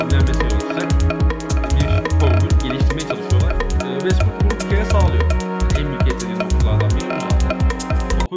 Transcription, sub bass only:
0.10 E2
0.30 G#1
0.50 C#2
1.00 E2
1.70 C#2
1.90 F#2
2.10 E2
2.30 F#2
2.50 D#2
3.30 F#2
3.50 D#1
3.70 D#2
4.20 F#2
4.90 D#2
5.30 A#1
5.60 A#1
5.70 G#1
6.50 C2
6.70 G#2
6.90 G#1
7.40 C2
8.10 G#1

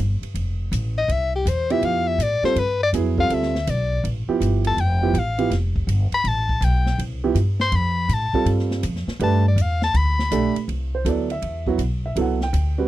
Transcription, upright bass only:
Already playing: G1
0.21 muted upright bass stroke
0.34 F1
0.72 A1
1.08 C2
1.46 E2
1.82 F2
2.18 A2
2.43 muted upright bass stroke
2.56 G2
2.93 F2
3.30 D2
3.67 B1
4.04 A1
4.28 muted upright bass stroke
4.40 G1
4.77 F1
5.13 A1
5.50 F1
5.87 G1
6.12 muted upright bass stroke
6.24 A1
6.61 B1
6.98 C2
7.35 G2
7.72 F2
8.09 A2
8.33 muted upright bass stroke
8.45 G2
8.83 F2
9.07 muted upright bass stroke
9.20 G2
9.56 E2
9.94 D2
10.31 B1
10.55 muted upright bass stroke
10.68 C2
11.05 D2
11.42 E2
11.78 B1
12.16 C2
12.53 D2

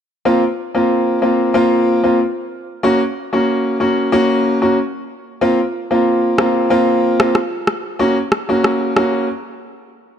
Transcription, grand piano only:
0.25 A#3 C4 F4
0.75 A#3 C4 F4
1.22 A#3 C4 F4
1.54 A#3 C4 F4
2.03 A#3 C4 F4
2.83 A#3 C#4 F#4
3.33 A#3 C#4 F#4
3.80 A#3 C#4 F#4
4.12 A#3 C#4 F#4
4.62 A#3 C#4 F#4
5.41 A#3 C4 F4
5.91 A#3 C4 F4
6.38 A#3 C4 F4
6.70 A#3 C4 F4
7.20 A#3 C4 F4
7.99 A#3 C#4 F#4
8.49 A#3 C#4 F#4
8.96 A#3 C#4 F#4

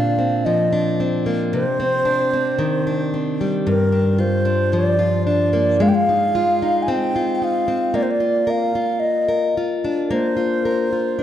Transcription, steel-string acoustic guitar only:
Already playing: A#2 C4 D4
0.18 C4
0.46 F3
0.72 D4
1.00 C4
1.26 A#3
1.53 C3
1.80 C4
2.05 D4
2.33 C4
2.59 D#3
2.87 D4
3.14 C4
3.41 G3
3.67 G2
3.92 D4
4.18 F4
4.45 D4
4.73 F3
4.99 F4
5.27 D4
5.53 A#3
5.80 G#3
6.09 D#4
6.35 F4
6.62 D#4
6.88 C4
7.16 F4
7.42 D#4
7.68 C4
7.94 A#3
8.20 F4
8.47 A#4
8.75 F4
9.28 A#4
9.57 F4
9.84 D4
10.11 A#3
10.37 F4
10.65 A#4
10.93 F4
11.19 D4

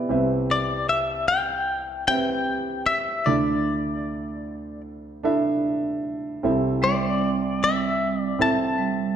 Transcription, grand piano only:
Already playing: B3 E4 G4 D5
0.09 C2 C3 C4 G4 B4 E5
2.08 C4 G4 B4 E5
3.26 D2 D3 D4 E4 A4 E5
5.23 D4 E4 A4 E5
6.43 C2 C3 C4 E4 A4 E5
8.39 C4 E4 A4 E5

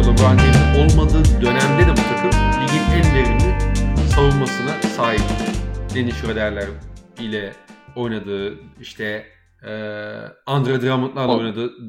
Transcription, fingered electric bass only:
Already playing: G1
0.17 G2
0.38 D2
1.09 G1
2.32 G1
2.87 D2
3.04 G1
3.24 G1
3.95 D2
4.11 G1
5.17 G1
5.54 G1
5.90 G2
6.10 D2
6.82 G1
8.04 G1
8.40 D2
8.75 F1

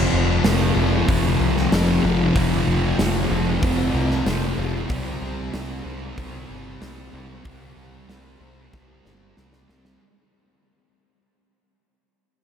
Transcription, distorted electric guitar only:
Already playing: F2 C3 F3 C4
0.44 F2 C3 F3
0.75 C3 F3
1.07 F2 C3 F3
1.71 F2 C3 F3
2.03 C3 F3
2.35 F2 C3 F3
2.99 F2 C3 F3
3.30 C3 F3
3.61 F2 C3 F3
4.25 F2 C3 F3
4.57 C3 F3
4.89 C3 G3 C4
5.53 C3 G3 C4
5.85 G3 C4
6.16 C3 G3 C4
6.81 C3 G3 C4
7.13 G3 C4
7.44 C3 G3 C4
8.08 C3 G3 C4
8.41 G3 C4
8.72 C3 G3 C4
9.37 C3 G3 C4
9.68 G3 C4

